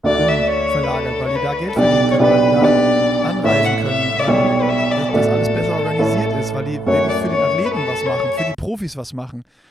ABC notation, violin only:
X:1
M:4/4
L:1/16
Q:1/4=141
K:D
V:1 name="Violin"
d2 e2 c3 B A3 c B3 A | d3 c B4 d6 z2 | e2 f2 e3 d c3 B e2 d2 | A12 z4 |
[K:F#m] c2 d2 c3 B A3 c3 e2 |]